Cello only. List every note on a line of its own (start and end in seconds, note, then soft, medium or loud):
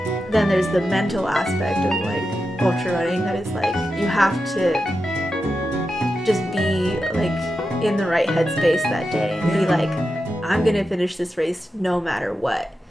0.00 0.23 F#2 medium
0.35 0.80 E2 medium
0.91 1.36 B2 medium
1.47 1.70 F#2 medium
1.75 2.00 F#2 medium
2.04 2.28 G#2 medium
2.32 2.56 A#2 medium
2.61 3.06 B2 medium
3.18 3.42 G#2 medium
3.46 3.70 F#2 medium
3.74 4.19 E2 medium
4.31 4.76 B2 medium
4.88 5.33 F#2 medium
5.45 5.90 C#2 medium
6.01 6.46 B2 medium
6.58 7.03 F#2 medium
7.15 7.60 E2 medium
7.71 8.16 B2 medium
8.28 8.55 D#3 medium
8.57 8.84 C#3 medium
8.85 9.12 B2 medium
9.13 9.40 D#3 medium
9.41 9.69 E3 medium
9.69 9.97 D#3 loud
9.97 10.25 B2 medium
10.27 10.54 G#2 medium
10.54 10.70 E2 loud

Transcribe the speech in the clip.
then there's the mental aspect of like ultra running that is like you have to just be like in the right headspace that day and be like i'm gonna finish this race no matter what